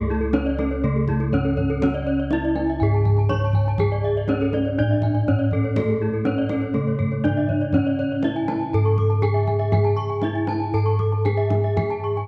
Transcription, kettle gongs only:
0.00 0.81 C#2 loud
0.00 1.28 A4 medium
0.33 0.41 D4 soft
0.84 2.27 C#3 medium
1.33 1.41 D4 soft
1.82 3.26 C#4 medium
2.32 2.40 D4 soft
2.81 4.25 G#2 medium
3.31 3.39 D4 soft
3.80 5.24 G#4 medium
4.29 4.37 D4 soft
4.80 6.23 A2 medium
5.29 5.37 D4 soft
5.78 7.21 A4 medium
6.26 6.34 D4 soft
6.75 8.19 C#3 medium
7.25 7.33 D4 soft
7.74 9.18 C#4 medium
8.24 8.32 D4 soft
8.74 10.18 G#2 medium
9.23 9.31 D4 soft
9.73 11.21 G#4 medium
10.23 10.31 D4 soft
10.73 12.27 G#2 medium
11.25 11.33 D4 soft
11.77 12.28 G#4 medium

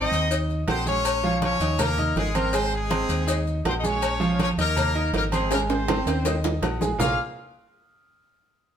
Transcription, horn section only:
0.00 0.38 D#4 medium
0.00 0.38 D#5 loud
0.68 0.85 C4 medium
0.68 0.85 C5 loud
0.87 1.38 C#4 medium
0.87 1.38 C#5 loud
1.42 1.77 C#4 medium
1.42 1.77 C#5 loud
1.80 2.14 A#3 medium
1.80 2.14 A#4 loud
2.18 2.36 G#3 medium
2.18 2.35 G#4 medium
2.36 2.54 A#3 medium
2.36 2.54 A#4 loud
2.54 2.73 C4 medium
2.54 2.72 C5 loud
2.73 3.43 G#3 medium
2.73 3.43 G#4 loud
3.67 3.72 C4 medium
3.67 3.72 C5 loud
3.78 3.84 D#4 medium
3.78 3.84 D#5 medium
3.84 4.40 C#4 medium
3.84 4.40 C#5 loud
4.41 4.49 C#4 medium
4.41 4.49 C#5 loud
4.59 5.11 A#3 medium
4.59 5.11 A#4 loud
5.15 5.23 A#3 medium
5.15 5.23 A#4 medium
5.33 5.50 G#3 medium
5.33 5.50 G#4 medium
5.52 5.60 A#3 medium
5.52 5.60 A#4 medium
5.69 6.40 C4 medium
5.69 6.40 C5 medium
7.01 7.18 F4 medium
7.01 7.18 F5 medium

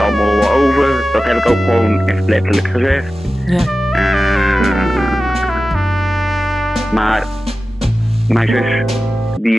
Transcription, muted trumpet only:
0.00 0.15 D5 medium
0.14 1.20 C#5 medium
1.19 2.21 E5 medium
3.67 3.94 D5 medium
3.93 4.15 E5 loud
4.14 4.38 D5 loud
4.36 4.55 C5 medium
4.54 4.74 B4 medium
4.72 4.99 A4 medium
4.98 5.22 G4 medium
5.20 5.51 F#4 medium
5.49 5.76 E4 medium
5.75 7.50 D4 medium

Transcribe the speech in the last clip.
allemaal wel over. Dat heb ik ook gewoon echt letterlijk gezegd. Ja, maar mijn zus, die